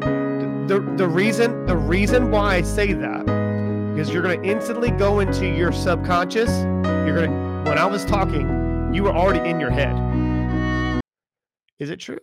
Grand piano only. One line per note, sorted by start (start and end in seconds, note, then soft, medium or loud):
0.00 0.06 C#3 medium
0.00 0.46 G#3 soft
0.00 0.42 E4 medium
0.00 0.07 G#4 medium
0.00 1.25 C#5 medium
0.00 1.29 D#5 medium
0.06 0.85 C#3 medium
0.06 1.64 G#4 medium
0.06 1.64 B4 medium
0.46 1.25 G#3 soft
0.87 1.65 C#3 medium
1.25 1.66 G#3 soft
1.25 1.64 C#5 medium
1.67 2.47 G#3 medium
2.08 2.87 D#4 medium
2.08 3.27 G#4 medium
2.08 3.31 C#5 medium
2.49 3.27 G#3 soft
2.89 3.67 D#4 soft
3.28 4.08 G#3 medium
3.28 4.84 G#4 medium
3.28 4.84 B4 medium
3.28 4.51 D#5 medium
3.69 4.46 D#4 soft
4.10 4.86 G#3 medium
4.48 4.86 D#4 soft
4.48 4.85 C#5 medium
4.87 5.66 F#3 medium
5.27 6.06 C#4 medium
5.27 6.85 D#4 medium
5.27 6.44 B4 medium
5.68 6.46 F#3 medium
6.08 6.87 C#4 medium
6.46 7.26 F#3 medium
6.46 6.88 C#5 medium
6.84 7.62 D#5 loud
6.89 7.67 C#4 soft
6.89 7.68 B4 medium
7.27 8.05 F#3 medium
7.66 8.07 C#4 soft
7.66 9.26 B4 medium
7.66 8.84 E5 loud
8.10 8.88 E3 medium
8.49 9.29 B3 medium
8.89 9.68 E3 soft
9.28 9.69 B3 soft
9.28 10.89 F#4 medium
9.28 10.89 B4 medium
9.28 10.47 D#5 medium
9.71 11.01 B2 medium
10.12 10.92 B3 soft
10.53 11.01 D#4 soft
10.94 11.01 B3 soft